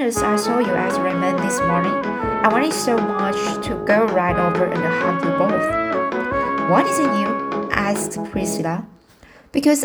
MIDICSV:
0, 0, Header, 1, 7, 480
1, 0, Start_track
1, 0, Key_signature, 4, "minor"
1, 0, Tempo, 454201
1, 178, Time_signature, 9, 3, 24, 8
1, 10067, End_track
2, 0, Start_track
2, 0, Title_t, "Trumpet"
2, 0, Program_c, 0, 56
2, 165, Note_on_c, 0, 68, 88
2, 436, Note_off_c, 0, 68, 0
2, 448, Note_on_c, 0, 69, 76
2, 654, Note_on_c, 0, 71, 78
2, 669, Note_off_c, 0, 69, 0
2, 956, Note_on_c, 0, 73, 88
2, 972, Note_off_c, 0, 71, 0
2, 1169, Note_off_c, 0, 73, 0
2, 1176, Note_on_c, 0, 73, 78
2, 1458, Note_on_c, 0, 71, 88
2, 1473, Note_off_c, 0, 73, 0
2, 1666, Note_on_c, 0, 73, 97
2, 1682, Note_off_c, 0, 71, 0
2, 1786, Note_on_c, 0, 71, 88
2, 1802, Note_off_c, 0, 73, 0
2, 1817, Note_on_c, 0, 73, 86
2, 1833, Note_off_c, 0, 71, 0
2, 2128, Note_on_c, 0, 71, 81
2, 2144, Note_off_c, 0, 73, 0
2, 2321, Note_on_c, 0, 69, 96
2, 2337, Note_off_c, 0, 71, 0
2, 2600, Note_off_c, 0, 69, 0
2, 2606, Note_on_c, 0, 68, 73
2, 2819, Note_off_c, 0, 68, 0
2, 2826, Note_on_c, 0, 68, 73
2, 4254, Note_off_c, 0, 68, 0
2, 4523, Note_on_c, 0, 68, 89
2, 4815, Note_on_c, 0, 69, 76
2, 4831, Note_off_c, 0, 68, 0
2, 4868, Note_on_c, 0, 68, 55
2, 4884, Note_off_c, 0, 69, 0
2, 4931, Note_on_c, 0, 69, 67
2, 4947, Note_off_c, 0, 68, 0
2, 5026, Note_on_c, 0, 71, 87
2, 5042, Note_off_c, 0, 69, 0
2, 5307, Note_on_c, 0, 73, 76
2, 5323, Note_off_c, 0, 71, 0
2, 5512, Note_off_c, 0, 73, 0
2, 5519, Note_on_c, 0, 73, 80
2, 5818, Note_on_c, 0, 75, 95
2, 5834, Note_off_c, 0, 73, 0
2, 6032, Note_on_c, 0, 76, 86
2, 6048, Note_off_c, 0, 75, 0
2, 6279, Note_on_c, 0, 73, 90
2, 6295, Note_off_c, 0, 76, 0
2, 6461, Note_off_c, 0, 73, 0
2, 6468, Note_on_c, 0, 71, 74
2, 6671, Note_on_c, 0, 73, 88
2, 6687, Note_off_c, 0, 71, 0
2, 6786, Note_on_c, 0, 71, 76
2, 6802, Note_off_c, 0, 73, 0
2, 6820, Note_on_c, 0, 73, 86
2, 6836, Note_off_c, 0, 71, 0
2, 8394, Note_off_c, 0, 73, 0
2, 10067, End_track
3, 0, Start_track
3, 0, Title_t, "Alto saxophone"
3, 0, Program_c, 1, 65
3, 155, Note_on_c, 1, 56, 78
3, 430, Note_off_c, 1, 56, 0
3, 452, Note_on_c, 1, 57, 69
3, 683, Note_on_c, 1, 59, 79
3, 699, Note_off_c, 1, 57, 0
3, 961, Note_on_c, 1, 61, 78
3, 977, Note_off_c, 1, 59, 0
3, 1164, Note_off_c, 1, 61, 0
3, 1171, Note_on_c, 1, 61, 85
3, 1442, Note_on_c, 1, 59, 74
3, 1458, Note_off_c, 1, 61, 0
3, 1674, Note_on_c, 1, 61, 74
3, 1690, Note_off_c, 1, 59, 0
3, 1785, Note_on_c, 1, 59, 59
3, 1801, Note_off_c, 1, 61, 0
3, 1829, Note_on_c, 1, 61, 69
3, 1844, Note_off_c, 1, 59, 0
3, 2134, Note_on_c, 1, 59, 74
3, 2150, Note_off_c, 1, 61, 0
3, 2357, Note_on_c, 1, 57, 84
3, 2373, Note_off_c, 1, 59, 0
3, 2631, Note_off_c, 1, 57, 0
3, 2637, Note_on_c, 1, 56, 56
3, 2841, Note_off_c, 1, 56, 0
3, 2857, Note_on_c, 1, 56, 69
3, 4270, Note_off_c, 1, 56, 0
3, 4538, Note_on_c, 1, 56, 85
3, 4802, Note_on_c, 1, 57, 54
3, 4818, Note_off_c, 1, 56, 0
3, 4874, Note_on_c, 1, 56, 52
3, 4890, Note_off_c, 1, 57, 0
3, 4921, Note_on_c, 1, 57, 71
3, 4937, Note_off_c, 1, 56, 0
3, 5020, Note_on_c, 1, 59, 69
3, 5036, Note_off_c, 1, 57, 0
3, 5293, Note_on_c, 1, 61, 74
3, 5309, Note_off_c, 1, 59, 0
3, 5472, Note_off_c, 1, 61, 0
3, 5479, Note_on_c, 1, 61, 85
3, 5775, Note_on_c, 1, 63, 67
3, 5791, Note_off_c, 1, 61, 0
3, 5991, Note_on_c, 1, 64, 78
3, 6007, Note_off_c, 1, 63, 0
3, 6243, Note_on_c, 1, 61, 61
3, 6258, Note_off_c, 1, 64, 0
3, 6456, Note_off_c, 1, 61, 0
3, 6461, Note_on_c, 1, 59, 74
3, 6664, Note_on_c, 1, 61, 82
3, 6680, Note_off_c, 1, 59, 0
3, 6789, Note_on_c, 1, 59, 61
3, 6805, Note_off_c, 1, 61, 0
3, 6839, Note_on_c, 1, 61, 65
3, 6855, Note_off_c, 1, 59, 0
3, 8404, Note_off_c, 1, 61, 0
3, 10067, End_track
4, 0, Start_track
4, 0, Title_t, "Euphonium"
4, 0, Program_c, 2, 58
4, 462, Note_on_c, 2, 56, 40
4, 550, Note_off_c, 2, 56, 0
4, 953, Note_on_c, 2, 56, 53
4, 1043, Note_off_c, 2, 56, 0
4, 1450, Note_on_c, 2, 56, 57
4, 1541, Note_off_c, 2, 56, 0
4, 1920, Note_on_c, 2, 56, 55
4, 2007, Note_off_c, 2, 56, 0
4, 2132, Note_on_c, 2, 56, 69
4, 2219, Note_off_c, 2, 56, 0
4, 2635, Note_on_c, 2, 56, 57
4, 2723, Note_off_c, 2, 56, 0
4, 3131, Note_on_c, 2, 56, 54
4, 3220, Note_off_c, 2, 56, 0
4, 3640, Note_on_c, 2, 56, 64
4, 3726, Note_off_c, 2, 56, 0
4, 4099, Note_on_c, 2, 56, 47
4, 4183, Note_off_c, 2, 56, 0
4, 4310, Note_on_c, 2, 56, 63
4, 4393, Note_off_c, 2, 56, 0
4, 4790, Note_on_c, 2, 57, 58
4, 4879, Note_off_c, 2, 57, 0
4, 5297, Note_on_c, 2, 57, 61
4, 5383, Note_off_c, 2, 57, 0
4, 5783, Note_on_c, 2, 57, 52
4, 5871, Note_off_c, 2, 57, 0
4, 6270, Note_on_c, 2, 57, 61
4, 6350, Note_off_c, 2, 57, 0
4, 6465, Note_on_c, 2, 57, 67
4, 6547, Note_off_c, 2, 57, 0
4, 6950, Note_on_c, 2, 56, 49
4, 7035, Note_off_c, 2, 56, 0
4, 7455, Note_on_c, 2, 56, 51
4, 7538, Note_off_c, 2, 56, 0
4, 7955, Note_on_c, 2, 56, 57
4, 8038, Note_off_c, 2, 56, 0
4, 8411, Note_on_c, 2, 56, 49
4, 8492, Note_off_c, 2, 56, 0
4, 8614, Note_on_c, 2, 56, 46
4, 8696, Note_off_c, 2, 56, 0
4, 8811, Note_on_c, 2, 56, 46
4, 9074, Note_off_c, 2, 56, 0
4, 10067, End_track
5, 0, Start_track
5, 0, Title_t, "Trombone"
5, 0, Program_c, 3, 57
5, 477, Note_on_c, 3, 52, 56
5, 561, Note_off_c, 3, 52, 0
5, 977, Note_on_c, 3, 52, 57
5, 1062, Note_off_c, 3, 52, 0
5, 1466, Note_on_c, 3, 52, 55
5, 1554, Note_off_c, 3, 52, 0
5, 1948, Note_on_c, 3, 52, 48
5, 2030, Note_off_c, 3, 52, 0
5, 2165, Note_on_c, 3, 52, 57
5, 2245, Note_off_c, 3, 52, 0
5, 2645, Note_on_c, 3, 52, 56
5, 2731, Note_off_c, 3, 52, 0
5, 3131, Note_on_c, 3, 52, 55
5, 3220, Note_off_c, 3, 52, 0
5, 3648, Note_on_c, 3, 52, 52
5, 3732, Note_off_c, 3, 52, 0
5, 4113, Note_on_c, 3, 52, 52
5, 4195, Note_off_c, 3, 52, 0
5, 4328, Note_on_c, 3, 52, 62
5, 4408, Note_off_c, 3, 52, 0
5, 4827, Note_on_c, 3, 54, 63
5, 4908, Note_off_c, 3, 54, 0
5, 5316, Note_on_c, 3, 54, 55
5, 5398, Note_off_c, 3, 54, 0
5, 5811, Note_on_c, 3, 54, 52
5, 5893, Note_off_c, 3, 54, 0
5, 6261, Note_on_c, 3, 54, 54
5, 6342, Note_off_c, 3, 54, 0
5, 6474, Note_on_c, 3, 54, 65
5, 6554, Note_off_c, 3, 54, 0
5, 6952, Note_on_c, 3, 52, 59
5, 7037, Note_off_c, 3, 52, 0
5, 7456, Note_on_c, 3, 52, 58
5, 7539, Note_off_c, 3, 52, 0
5, 7949, Note_on_c, 3, 52, 43
5, 8033, Note_off_c, 3, 52, 0
5, 8416, Note_on_c, 3, 52, 44
5, 8496, Note_off_c, 3, 52, 0
5, 8614, Note_on_c, 3, 52, 56
5, 8696, Note_off_c, 3, 52, 0
5, 8812, Note_on_c, 3, 52, 46
5, 9075, Note_off_c, 3, 52, 0
5, 10067, End_track
6, 0, Start_track
6, 0, Title_t, "Tuba"
6, 0, Program_c, 4, 58
6, 182, Note_on_c, 4, 37, 80
6, 458, Note_off_c, 4, 37, 0
6, 670, Note_on_c, 4, 32, 88
6, 950, Note_off_c, 4, 32, 0
6, 1183, Note_on_c, 4, 37, 75
6, 1678, Note_on_c, 4, 32, 82
6, 1694, Note_off_c, 4, 37, 0
6, 2049, Note_off_c, 4, 32, 0
6, 2356, Note_on_c, 4, 37, 92
6, 2632, Note_off_c, 4, 37, 0
6, 2861, Note_on_c, 4, 32, 74
6, 3135, Note_off_c, 4, 32, 0
6, 3350, Note_on_c, 4, 37, 74
6, 3871, Note_on_c, 4, 32, 78
6, 3886, Note_off_c, 4, 37, 0
6, 4232, Note_off_c, 4, 32, 0
6, 4522, Note_on_c, 4, 39, 88
6, 4794, Note_off_c, 4, 39, 0
6, 5022, Note_on_c, 4, 45, 83
6, 5293, Note_off_c, 4, 45, 0
6, 5521, Note_on_c, 4, 39, 85
6, 6008, Note_on_c, 4, 45, 88
6, 6023, Note_off_c, 4, 39, 0
6, 6371, Note_off_c, 4, 45, 0
6, 6662, Note_on_c, 4, 37, 85
6, 6936, Note_off_c, 4, 37, 0
6, 7166, Note_on_c, 4, 32, 75
6, 7437, Note_off_c, 4, 32, 0
6, 7663, Note_on_c, 4, 37, 77
6, 8155, Note_on_c, 4, 32, 87
6, 8171, Note_off_c, 4, 37, 0
6, 8519, Note_off_c, 4, 32, 0
6, 8819, Note_on_c, 4, 37, 80
6, 9078, Note_off_c, 4, 37, 0
6, 10067, End_track
7, 0, Start_track
7, 0, Title_t, "Davul"
7, 175, Note_on_c, 9, 43, 78
7, 281, Note_off_c, 9, 43, 0
7, 680, Note_on_c, 9, 37, 56
7, 786, Note_off_c, 9, 37, 0
7, 950, Note_on_c, 9, 37, 56
7, 1055, Note_off_c, 9, 37, 0
7, 1059, Note_on_c, 9, 37, 23
7, 1165, Note_off_c, 9, 37, 0
7, 1166, Note_on_c, 9, 37, 50
7, 1271, Note_off_c, 9, 37, 0
7, 1459, Note_on_c, 9, 37, 54
7, 1565, Note_off_c, 9, 37, 0
7, 1580, Note_on_c, 9, 37, 24
7, 1685, Note_off_c, 9, 37, 0
7, 1697, Note_on_c, 9, 43, 70
7, 1802, Note_off_c, 9, 43, 0
7, 1945, Note_on_c, 9, 37, 53
7, 2051, Note_off_c, 9, 37, 0
7, 2150, Note_on_c, 9, 37, 55
7, 2254, Note_off_c, 9, 37, 0
7, 2254, Note_on_c, 9, 37, 17
7, 2358, Note_on_c, 9, 43, 95
7, 2359, Note_off_c, 9, 37, 0
7, 2464, Note_off_c, 9, 43, 0
7, 2648, Note_on_c, 9, 37, 57
7, 2754, Note_off_c, 9, 37, 0
7, 2862, Note_on_c, 9, 37, 53
7, 2968, Note_off_c, 9, 37, 0
7, 3147, Note_on_c, 9, 37, 62
7, 3253, Note_off_c, 9, 37, 0
7, 3269, Note_on_c, 9, 37, 23
7, 3373, Note_off_c, 9, 37, 0
7, 3373, Note_on_c, 9, 37, 56
7, 3478, Note_off_c, 9, 37, 0
7, 3662, Note_on_c, 9, 37, 62
7, 3765, Note_off_c, 9, 37, 0
7, 3765, Note_on_c, 9, 37, 23
7, 3868, Note_on_c, 9, 43, 80
7, 3871, Note_off_c, 9, 37, 0
7, 3974, Note_off_c, 9, 43, 0
7, 4117, Note_on_c, 9, 37, 60
7, 4223, Note_off_c, 9, 37, 0
7, 4314, Note_on_c, 9, 37, 61
7, 4420, Note_off_c, 9, 37, 0
7, 4424, Note_on_c, 9, 37, 20
7, 4530, Note_off_c, 9, 37, 0
7, 4530, Note_on_c, 9, 43, 91
7, 4636, Note_off_c, 9, 43, 0
7, 4808, Note_on_c, 9, 37, 69
7, 4913, Note_off_c, 9, 37, 0
7, 5025, Note_on_c, 9, 37, 63
7, 5131, Note_off_c, 9, 37, 0
7, 5292, Note_on_c, 9, 37, 65
7, 5398, Note_off_c, 9, 37, 0
7, 5414, Note_on_c, 9, 37, 25
7, 5520, Note_off_c, 9, 37, 0
7, 5526, Note_on_c, 9, 37, 60
7, 5632, Note_off_c, 9, 37, 0
7, 5805, Note_on_c, 9, 37, 56
7, 5911, Note_off_c, 9, 37, 0
7, 5919, Note_on_c, 9, 37, 23
7, 6019, Note_on_c, 9, 43, 70
7, 6024, Note_off_c, 9, 37, 0
7, 6124, Note_off_c, 9, 43, 0
7, 6261, Note_on_c, 9, 37, 53
7, 6367, Note_off_c, 9, 37, 0
7, 6467, Note_on_c, 9, 37, 58
7, 6567, Note_off_c, 9, 37, 0
7, 6567, Note_on_c, 9, 37, 17
7, 6673, Note_off_c, 9, 37, 0
7, 6674, Note_on_c, 9, 43, 80
7, 6779, Note_off_c, 9, 43, 0
7, 6813, Note_on_c, 9, 37, 20
7, 6918, Note_off_c, 9, 37, 0
7, 6952, Note_on_c, 9, 37, 56
7, 7058, Note_off_c, 9, 37, 0
7, 7072, Note_on_c, 9, 37, 21
7, 7166, Note_off_c, 9, 37, 0
7, 7166, Note_on_c, 9, 37, 54
7, 7271, Note_off_c, 9, 37, 0
7, 7311, Note_on_c, 9, 37, 23
7, 7417, Note_off_c, 9, 37, 0
7, 7448, Note_on_c, 9, 37, 59
7, 7553, Note_off_c, 9, 37, 0
7, 7560, Note_on_c, 9, 37, 20
7, 7666, Note_off_c, 9, 37, 0
7, 7669, Note_on_c, 9, 37, 55
7, 7775, Note_off_c, 9, 37, 0
7, 7814, Note_on_c, 9, 37, 26
7, 7920, Note_off_c, 9, 37, 0
7, 7945, Note_on_c, 9, 37, 56
7, 8051, Note_off_c, 9, 37, 0
7, 8061, Note_on_c, 9, 37, 23
7, 8161, Note_on_c, 9, 43, 69
7, 8166, Note_off_c, 9, 37, 0
7, 8267, Note_off_c, 9, 43, 0
7, 8279, Note_on_c, 9, 37, 23
7, 8385, Note_off_c, 9, 37, 0
7, 8408, Note_on_c, 9, 37, 53
7, 8503, Note_off_c, 9, 37, 0
7, 8503, Note_on_c, 9, 37, 22
7, 8609, Note_off_c, 9, 37, 0
7, 8720, Note_on_c, 9, 37, 18
7, 8807, Note_on_c, 9, 43, 70
7, 8826, Note_off_c, 9, 37, 0
7, 8912, Note_off_c, 9, 43, 0
7, 10067, End_track
0, 0, End_of_file